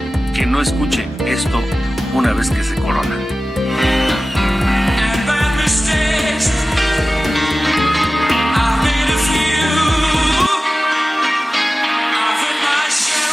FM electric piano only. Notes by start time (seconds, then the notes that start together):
Already playing: F3 A3 C4 D4 A4
0.66 F3 A3 C4 D4 E4
1.19 G3 A#3 C4 E4 A#4
2.77 G3 A#3 C4 D4 A#4
2.84 E5
3.55 G3 A#3 C4 E4 C5
4.87 G3 A#3 C4 E4 A#4
5.66 F3 A3 C4 D4 A4
6.98 F3 A3 C4 D4 A4
7.77 F3 A3 C4 D4 A4
9.08 F3 A3 C4 D4 A4
9.61 E3 G3 A#3 D4 G4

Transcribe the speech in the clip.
que no escuche esto una vez que se corona.